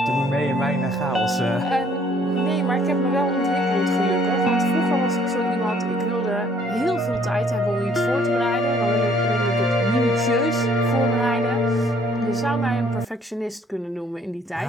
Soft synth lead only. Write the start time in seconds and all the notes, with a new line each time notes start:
0.08 C5
1.71 A#4
2.10 G#4
3.32 A#4
6.58 F5
6.98 D#5
8.18 D5
9.40 C5
9.82 A#4
10.62 A4